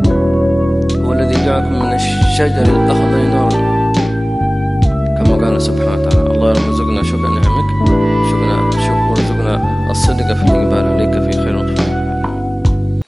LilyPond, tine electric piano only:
\new Staff \with { instrumentName = "Tine electric piano" } { \time 6/8 \key e \dorian \tempo 4. = 46 <g cis' e' fis' b'>2. | <a c' cis' e' g' bes'>2. | <a d' e' fis' c'' cis''>2. | <a d' e' g' b'>2. |
<g cis' e' fis' b'>2. | }